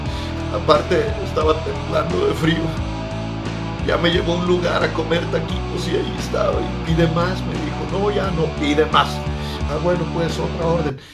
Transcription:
<<
  \new Staff \with { instrumentName = "Overdriven electric guitar" } { \time 4/4 \key d \major \tempo 4 = 88 <e, b, e gis d' e'>4 <e gis d' e'>4 <e, b, e gis d' e'>4 <e gis d' e'>4 | <a, e g cis' e'>4 <e g cis' e'>4 <a, e g cis' e'>4 <e g cis' e'>4 | <b, fis b d' fis'>4 <fis b d' fis'>4 <b, fis b d' fis'>4 <fis b d' fis'>4 | <d a d' fis'>4 <d a d' fis'>4 <d a d' fis'>4 <d a d' fis'>4 | }
  \new Staff \with { instrumentName = "Fingered electric bass" } { \clef bass \time 4/4 \key d \major e,,4 e,,8 e,,8 e,,8 e,,8 e,,8 gis,,8 | a,,8 a,,8 a,,8 a,,8 a,,8 a,,8 a,,8 a,,8 | b,,4 b,,8 b,,8 b,,8 b,,8 b,,8 b,,8 | d,8 d,8 d,8 d,8 d,8 d,8 d,8 d,8 | }
  \new DrumStaff \with { instrumentName = "Drums" } \drummode { \time 4/4 <cymc bd>8 cymc8 <cymc sn>8 <cymc bd sn>8 <cymc bd>8 cymc8 <cymc sn>8 cymc8 | <cymc bd>8 cymc8 <cymc sn>8 <cymc bd>8 <cymc bd>8 cymc8 <cymc sn>8 cymc8 | <cymc bd>8 cymc8 <cymc sn>8 <cymc bd sn>8 <cymc bd>8 cymc8 <cymc sn>8 cymc8 | <cymc bd>8 cymc8 <cymc sn>8 <cymc bd>8 <cymc bd>8 cymc8 <cymc sn>8 cymc8 | }
>>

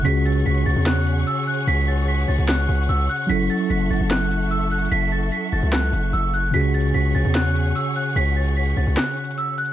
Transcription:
<<
  \new Staff \with { instrumentName = "Celesta" } { \time 4/4 \key cis \phrygian \tempo 4 = 148 b'''8 a'''8 b'''8 a'''8 fis'''4 e'''8 fis'''8 | b'''8 a'''8 b'''8 a'''8 fis'''4 e'''8 fis'''8 | b'''8 a'''8 b'''8 a'''8 fis'''4 e'''8 fis'''8 | b'''8 a'''8 b'''8 a'''8 fis'''4 e'''8 fis'''8 |
b'''8 a'''8 b'''8 a'''8 fis'''4 e'''8 fis'''8 | b'''8 a'''8 b'''8 a'''8 fis'''4 e'''8 fis'''8 | }
  \new Staff \with { instrumentName = "String section" } { \time 4/4 \key cis \phrygian << { <fis'' cis'''>1~ | <fis'' cis'''>1~ | <fis'' cis'''>1~ | <fis'' cis'''>1 |
<fis'' cis'''>1~ | <fis'' cis'''>1 | } \\ { <gis' cis''>1~ | <gis' cis''>1 | <a' e''>1~ | <a' e''>1 |
<gis' cis''>1~ | <gis' cis''>1 | } >> }
  \new Staff \with { instrumentName = "Tine electric piano" } { \time 4/4 \key cis \phrygian <cis cis' fis' gis'>1~ | <cis cis' fis' gis'>1 | <fis cis' e' a'>1~ | <fis cis' e' a'>1 |
<cis cis' fis' gis'>1~ | <cis cis' fis' gis'>1 | }
  \new Staff \with { instrumentName = "808-style bass" } { \clef bass \time 4/4 \key cis \phrygian cis,4 cis,8 cis,16 e,4~ e,16 r4 | cis,4. cis,16 cis,8. cis,8 cis,8 r8 | fis,,8 r8 fis,,8 fis,,16 fis,,2~ fis,,16 | fis,,4 r8 fis,,16 cis,8. fis,,8 fis,,4 |
cis,4 cis,8 cis,16 e,4~ e,16 r4 | cis,4. cis,16 cis,16 r2 | }
  \new DrumStaff \with { instrumentName = "Drums" } \drummode { \time 4/4 \tuplet 3/2 { hh16 r16 r16 hh16 hh16 hh16 } hh8 hho8 <hc hh sn>8 hh8 \tuplet 3/2 { hh16 r16 r16 <hh hho>16 hh16 hh16 } | hh4 \tuplet 3/2 { hh16 hh16 hh16 hho16 r16 r16 <hc hh sn>16 r16 r16 hh16 hh16 hh16 hh16 r16 r16 hh16 hh16 hh16 } | \tuplet 3/2 { hh16 r16 r16 hh16 hh16 hh16 } hh8 hho8 <hc hh sn>8 hh8 \tuplet 3/2 { hh16 r16 r16 <hh hho>16 hh16 hh16 } | hh4 hh8 hho8 <hc hh sn>8 hh8 hh8 hh8 |
\tuplet 3/2 { hh16 r16 r16 hh16 hh16 hh16 } hh8 hho8 <hc hh sn>8 hh8 \tuplet 3/2 { hh16 r16 r16 <hh hho>16 hh16 hh16 } | hh4 \tuplet 3/2 { hh16 hh16 hh16 hho16 r16 r16 <hc hh sn>16 r16 r16 hh16 hh16 hh16 hh16 r16 r16 hh16 hh16 r16 } | }
>>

